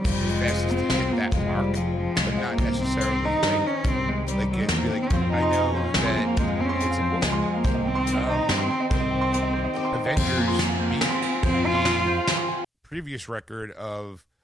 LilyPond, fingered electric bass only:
\new Staff \with { instrumentName = "Fingered electric bass" } { \clef bass \time 3/4 \key f \minor \tempo 4 = 142 f,,2 c,8 r8 | f,,2 c,8 r8 | c,2 g,8 r8 | c,2 e,8 r8 |
f,2 c,8 r8 | f,2 des,8 r8 | c,2 g,8 r8 | c,2 r4 |
f,2 r4 | f,2 r4 | }